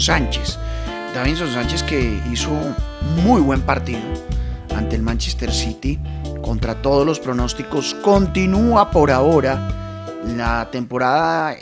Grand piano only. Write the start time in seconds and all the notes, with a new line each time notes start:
0.09 D4 F4 A4 D5
0.86 D4 F4 A4 D5
1.62 D4 F4 A4 D5
2.39 D4 F4 A4 D5
2.62 A4 D5
3.16 E4 G4 B4 E5
3.93 E4 G4 B4 E5
4.69 E4 G4 B4 E5
5.46 E4 G4 B4 E5
6.23 D4 F4 A4 D5
7.00 D4 F4 A4 D5
7.76 D4 F4 A4 D5
7.99 A4 D5
8.53 D4 F4 A4 D5
9.30 E4 G4 B4 E5
10.07 E4 G4 B4 E5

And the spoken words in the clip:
Sánchez. Davinson Sánchez que hizo muy buen partido ante el Manchester City contra todos los pronósticos. Continúa por ahora la temporada